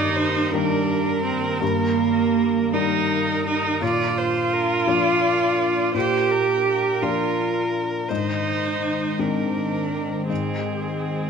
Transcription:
Already playing: G2 D#3 A#3 D#4 A#4 D5
0.16 C5
0.51 D#3 G3 A#3 D4 A#4
1.24 C4
1.60 G2 A#3
2.73 G3 A#3 D#4 A#4
3.46 D#4
3.81 A#2 A#3 D4 F4 A#4 D5
4.18 C5
4.53 A#4
4.87 F3 A#3 D4 D5
5.94 A#2 G4 C5
6.31 A#4
6.68 A#4
7.02 F3 A#3 D4 F4
8.09 G#2 D#3 G#3 D#4 C5
9.19 D#3 G#3 C4 D4 A#4
10.29 G#2 C4 G#4

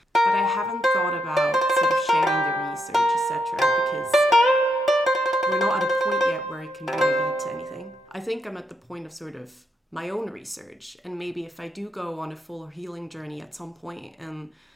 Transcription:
0.15 A#4
0.84 C5
1.37 D5
1.54 C5
1.61 C5
1.69 C5
1.76 C5
1.83 C5
1.91 C5
2.09 A#4
2.23 G3
2.27 G4
2.94 A#4
3.59 C3 C5
4.14 D5
4.32 C5
4.88 D5
5.06 C5
5.15 C5
5.26 C5
5.33 C5
5.43 C5
5.52 C5
5.61 C5
5.71 C5
5.81 C5
5.89 C5
6.01 C5
6.12 C5
6.21 C5
6.88 C3
6.93 G3
6.98 C4 C5

